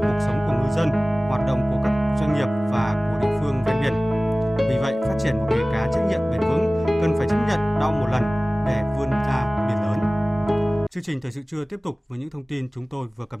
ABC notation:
X:1
M:4/4
L:1/16
Q:1/4=66
K:C#phr
V:1 name="Nylon-string guitar"
G8- G2 z4 G2 | A4 c4 B4 A2 G2- | G8- G2 z4 G2 |]
V:2 name="Grand piano"
G,2 E2 G,2 E2 G,2 E2 G,2 E2 | A,2 E2 A,2 E2 A,2 E2 A,2 E2 | G,2 E2 G,2 E2 G,2 E2 G,2 E2 |]
V:3 name="Fingered electric bass" clef=bass
G,,,3 G,,,3 C,,4 G,,2 G,,,2 G,,,2 | A,,,4- A,,, z C,,4 E,,6 | G,,,3 G,,,3 C,,4 G,,2 G,,,2 G,,,2 |]